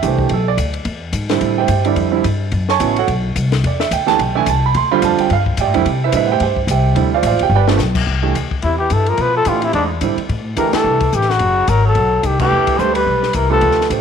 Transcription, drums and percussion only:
0.02 kick, hi-hat pedal, ride
0.18 kick
0.29 kick, ride
0.58 kick, hi-hat pedal, ride
0.74 ride
0.85 kick, ride
1.13 kick, hi-hat pedal, ride
1.29 snare, ride
1.41 kick, ride
1.68 kick, hi-hat pedal, ride
1.85 ride
1.96 kick, ride
2.24 kick, hi-hat pedal, ride
2.52 kick, ride
2.69 snare
2.80 kick, hi-hat pedal, ride
2.96 ride
3.08 kick, ride
3.36 kick, hi-hat pedal, ride
3.52 snare, ride
3.64 kick, ride
3.80 snare
3.91 kick, hi-hat pedal, ride
4.08 snare, ride
4.19 kick, ride
4.46 kick, hi-hat pedal, ride
4.74 kick, ride
5.02 kick, hi-hat pedal, ride
5.18 ride
5.30 kick, ride
5.46 kick
5.57 kick, hi-hat pedal, ride
5.74 ride
5.85 kick, ride
6.12 kick, hi-hat pedal, ride
6.40 kick, ride
6.56 kick
6.68 kick, hi-hat pedal, ride
6.96 kick, ride
7.23 kick, hi-hat pedal, ride
7.39 ride
7.68 snare
7.79 snare, hi-hat pedal
7.95 kick, crash
8.35 kick, hi-hat pedal, ride
8.51 kick
8.62 kick, ride
8.90 kick, hi-hat pedal, ride
9.06 ride
9.17 kick, ride
9.45 kick, hi-hat pedal, ride
9.62 ride
9.73 kick, ride
10.01 kick, hi-hat pedal, ride
10.18 ride
10.29 kick, ride
10.57 kick, hi-hat pedal, ride
10.73 snare, ride
11.00 kick, ride
11.12 hi-hat pedal
11.21 snare
11.30 snare
11.39 kick, ride
11.68 kick, hi-hat pedal, ride
11.95 kick, ride
12.23 kick, hi-hat pedal, ride
12.39 kick, crash
12.67 kick, ride
12.79 kick, hi-hat pedal
12.95 ride
13.07 kick
13.23 snare
13.33 kick, hi-hat pedal, ride
13.61 kick, ride
13.71 snare
13.81 snare
13.90 kick, hi-hat pedal, ride

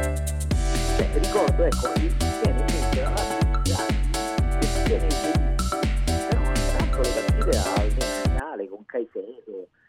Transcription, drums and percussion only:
0.03 cabasa
0.16 cabasa
0.27 cabasa
0.41 cabasa
0.51 kick, crash, cabasa
0.65 cabasa
0.75 snare, open hi-hat, cabasa
0.89 cabasa
0.99 kick, snare, cabasa
1.13 cabasa
1.24 open hi-hat, cabasa
1.37 cabasa
1.48 kick, cabasa
1.72 open hi-hat, cabasa, high woodblock
1.85 cabasa, high woodblock
1.96 kick, snare, cabasa
2.10 cabasa
2.21 open hi-hat, cabasa
2.34 cabasa
2.45 kick, cabasa
2.58 cabasa
2.68 snare, open hi-hat, cabasa
2.82 cabasa
2.93 kick, snare, cabasa
3.06 cabasa, high woodblock
3.17 open hi-hat, cabasa
3.31 cabasa
3.41 kick, cabasa
3.54 high woodblock
3.66 open hi-hat, cabasa
3.79 cabasa
3.89 kick, snare, cabasa
4.03 cabasa
4.14 open hi-hat, cabasa
4.27 cabasa
4.38 kick, cabasa
4.52 cabasa
4.62 snare, open hi-hat, cabasa
4.76 cabasa
4.86 kick, snare, cabasa
5.00 cabasa
5.11 open hi-hat, cabasa
5.24 cabasa
5.35 kick, cabasa
5.59 open hi-hat, cabasa, high woodblock
5.72 cabasa, high woodblock
5.83 kick, snare, cabasa
5.97 cabasa
6.08 open hi-hat, cabasa
6.21 cabasa
6.32 kick, cabasa
6.45 cabasa
6.55 snare, open hi-hat, cabasa
6.69 cabasa
6.80 kick, snare, cabasa
6.93 cabasa, high woodblock
7.04 open hi-hat, cabasa
7.18 cabasa
7.28 kick, cabasa
7.41 cabasa, high woodblock
7.53 open hi-hat, cabasa
7.66 cabasa
7.76 kick, snare, cabasa
7.90 cabasa
8.01 open hi-hat, cabasa
8.14 cabasa
8.25 kick, cabasa

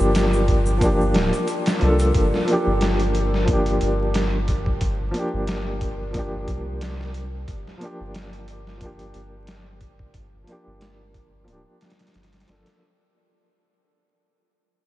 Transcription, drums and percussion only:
0.00 shaker
0.15 snare, closed hi-hat, shaker
0.33 shaker
0.48 kick, closed hi-hat
0.66 shaker
0.81 kick, closed hi-hat, shaker
1.01 shaker
1.14 snare, closed hi-hat
1.33 closed hi-hat, shaker
1.48 closed hi-hat, shaker
1.66 snare, closed hi-hat, shaker
1.81 closed hi-hat
1.99 closed hi-hat, shaker
2.14 kick, closed hi-hat
2.34 snare
2.48 closed hi-hat
2.81 snare, closed hi-hat
3.00 closed hi-hat
3.15 closed hi-hat
3.34 snare
3.48 kick, closed hi-hat
3.66 closed hi-hat
3.81 closed hi-hat
4.14 snare, closed hi-hat
4.48 kick, closed hi-hat
4.66 kick
4.81 kick, closed hi-hat
5.14 closed hi-hat
5.47 snare, closed hi-hat
5.81 kick, closed hi-hat
6.14 kick, closed hi-hat
6.48 kick, closed hi-hat
6.81 snare, closed hi-hat
7.01 snare
7.14 closed hi-hat
7.48 kick, closed hi-hat
7.67 snare
7.81 closed hi-hat
8.14 snare, closed hi-hat
8.33 closed hi-hat
8.48 closed hi-hat
8.67 snare
8.81 kick, closed hi-hat
8.99 closed hi-hat
9.14 closed hi-hat
9.47 snare, closed hi-hat
9.81 kick, closed hi-hat
9.99 kick
10.14 kick, closed hi-hat
10.47 closed hi-hat
10.81 snare, closed hi-hat
11.14 kick, closed hi-hat
11.48 closed hi-hat
11.81 snare, closed hi-hat
11.90 snare, closed hi-hat
11.99 snare, closed hi-hat
12.07 snare, closed hi-hat
12.14 snare, closed hi-hat
12.23 snare, closed hi-hat
12.33 snare, closed hi-hat
12.40 snare, closed hi-hat
12.48 snare, closed hi-hat
12.66 snare, closed hi-hat

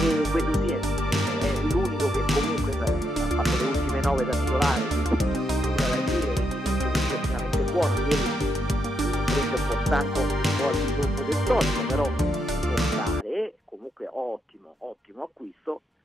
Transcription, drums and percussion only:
0.10 closed hi-hat
0.25 open hi-hat
0.40 closed hi-hat
0.54 kick, closed hi-hat
0.69 closed hi-hat
0.83 open hi-hat
0.98 closed hi-hat
1.12 snare, closed hi-hat
1.27 closed hi-hat
1.41 kick, snare, open hi-hat
1.56 closed hi-hat
1.71 kick, closed hi-hat
1.85 closed hi-hat
2.00 open hi-hat
2.14 closed hi-hat
2.29 snare, closed hi-hat
2.44 closed hi-hat
2.58 kick, open hi-hat
2.73 closed hi-hat
2.87 kick, closed hi-hat
3.02 closed hi-hat
3.16 open hi-hat
3.31 closed hi-hat
3.45 snare, closed hi-hat
3.60 closed hi-hat
3.74 kick, open hi-hat
3.89 closed hi-hat
4.04 kick, closed hi-hat
4.18 closed hi-hat
4.33 open hi-hat
4.47 closed hi-hat
4.62 snare, closed hi-hat
4.77 closed hi-hat
4.91 open hi-hat
5.06 closed hi-hat
5.20 kick, closed hi-hat
5.35 closed hi-hat
5.49 open hi-hat
5.64 closed hi-hat
5.78 snare, closed hi-hat
5.93 closed hi-hat
6.08 kick, snare, open hi-hat
6.22 closed hi-hat
6.37 kick, closed hi-hat
6.51 closed hi-hat
6.66 open hi-hat
6.81 closed hi-hat
6.95 snare, closed hi-hat
7.10 closed hi-hat
7.24 kick, open hi-hat
7.39 closed hi-hat
7.53 kick, closed hi-hat
7.68 closed hi-hat
7.82 open hi-hat
7.97 closed hi-hat
8.11 snare, closed hi-hat
8.26 closed hi-hat
8.41 kick, open hi-hat
8.55 closed hi-hat
8.70 kick, closed hi-hat
8.84 closed hi-hat
8.99 open hi-hat
9.13 closed hi-hat
9.28 snare, closed hi-hat
9.43 closed hi-hat
9.57 open hi-hat
9.72 closed hi-hat
9.86 kick, closed hi-hat
10.01 closed hi-hat
10.15 open hi-hat
10.30 closed hi-hat
10.44 snare, closed hi-hat
10.59 closed hi-hat
10.74 kick, snare, open hi-hat
10.88 closed hi-hat
11.03 kick, closed hi-hat
11.17 closed hi-hat
11.32 open hi-hat
11.47 closed hi-hat
11.61 snare, closed hi-hat
11.76 closed hi-hat
11.90 kick, open hi-hat
12.05 closed hi-hat
12.19 kick, closed hi-hat
12.34 closed hi-hat
12.48 open hi-hat
12.63 closed hi-hat
12.78 snare, closed hi-hat
12.92 closed hi-hat
13.07 kick, open hi-hat

